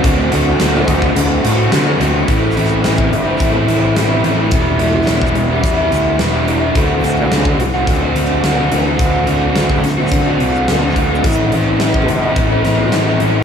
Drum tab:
HH |x-x-x-x-x-x-x-x-|x-x-x-x-x-x-x-x-|x-x-x-x-x-x-x-x-|x-x-x-x-x-x-x-x-|
SD |----o-------o---|----o-------o---|----o-------o---|----o-------o---|
BD |o-----oo--------|o----o--o-------|o----o--o-------|o----o--o-------|

HH |x-x-x-x-x-x-x-x-|x-x-x-x-x-x-x-x-|
SD |----o-------o---|----o-----o-o---|
BD |o----o--o-----o-|o----o--o-------|